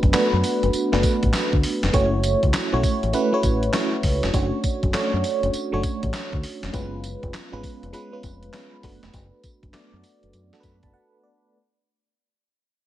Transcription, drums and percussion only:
0.03 kick, closed hi-hat
0.14 snare, clap, closed hi-hat, tambourine
0.44 open hi-hat, tambourine
0.63 closed hi-hat
0.73 closed hi-hat, tambourine
0.93 snare
1.03 kick, closed hi-hat, tambourine
1.23 kick, closed hi-hat
1.33 snare, clap, closed hi-hat, tambourine
1.53 kick
1.63 open hi-hat
1.83 snare, closed hi-hat
1.94 kick, closed hi-hat, tambourine
2.23 closed hi-hat, tambourine
2.43 kick, closed hi-hat
2.54 snare, clap, closed hi-hat, tambourine
2.83 kick, open hi-hat, tambourine
3.03 closed hi-hat
3.13 closed hi-hat, tambourine
3.43 kick, closed hi-hat, tambourine
3.63 closed hi-hat
3.73 snare, clap, closed hi-hat, tambourine
4.03 kick, open hi-hat
4.23 snare, closed hi-hat
4.34 kick, closed hi-hat, tambourine
4.64 kick, closed hi-hat, tambourine
4.83 kick, closed hi-hat
4.94 snare, clap, closed hi-hat, tambourine
5.24 open hi-hat, tambourine
5.43 closed hi-hat
5.53 closed hi-hat, tambourine
5.83 kick, closed hi-hat, tambourine
6.03 kick, closed hi-hat
6.14 snare, clap, closed hi-hat, tambourine
6.33 kick
6.43 open hi-hat
6.63 snare, closed hi-hat
6.74 kick, closed hi-hat, tambourine
7.04 closed hi-hat, tambourine
7.23 kick, closed hi-hat
7.34 snare, clap, closed hi-hat, tambourine
7.63 kick, open hi-hat, tambourine
7.83 closed hi-hat
7.93 closed hi-hat, tambourine
8.23 kick, closed hi-hat, tambourine
8.43 closed hi-hat
8.53 snare, clap, closed hi-hat, tambourine
8.83 kick, open hi-hat
9.03 snare, closed hi-hat
9.14 kick, closed hi-hat, tambourine
9.43 kick, closed hi-hat, tambourine
9.63 kick, closed hi-hat
9.74 snare, clap, closed hi-hat, tambourine
10.04 open hi-hat, tambourine
10.23 closed hi-hat
10.33 closed hi-hat, tambourine
10.53 snare
10.63 kick, closed hi-hat, tambourine
10.83 kick, closed hi-hat

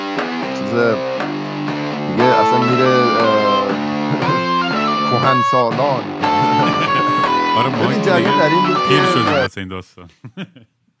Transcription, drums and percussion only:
0.18 cajon slap
0.43 cajon bass
0.96 cajon slap
1.20 cajon slap
1.68 cajon bass
2.20 cajon slap
2.68 cajon bass
3.20 cajon slap
3.69 cajon bass
4.22 cajon slap
4.71 cajon bass
5.23 cajon slap
5.72 cajon bass
6.24 cajon slap
6.73 cajon bass
7.23 cajon slap
7.74 cajon bass
8.25 cajon slap
8.75 cajon bass
9.00 cajon bass
9.27 cajon slap

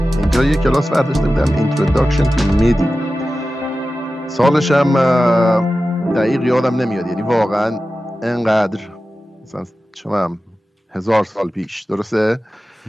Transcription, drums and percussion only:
0.13 closed hi-hat
0.23 kick
0.33 snare, clap, closed hi-hat
0.54 closed hi-hat
0.74 closed hi-hat
0.95 closed hi-hat
1.15 closed hi-hat
1.47 closed hi-hat
1.77 closed hi-hat
1.88 kick
1.97 closed hi-hat
2.18 closed hi-hat
2.25 closed hi-hat
2.32 closed hi-hat
2.38 snare, clap, closed hi-hat
2.45 closed hi-hat
2.49 kick, closed hi-hat
2.59 closed hi-hat

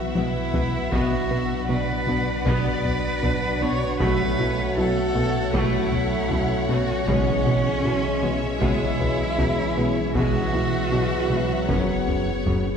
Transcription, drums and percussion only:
0.15 taiko high
0.54 taiko low
0.92 taiko
2.47 taiko
2.85 taiko low
3.24 taiko low
4.01 taiko
5.54 taiko
5.92 taiko low
6.31 taiko low
7.08 taiko
8.61 taiko
9.00 taiko low
9.39 taiko low
10.15 taiko
11.69 taiko
12.08 taiko low
12.46 taiko low

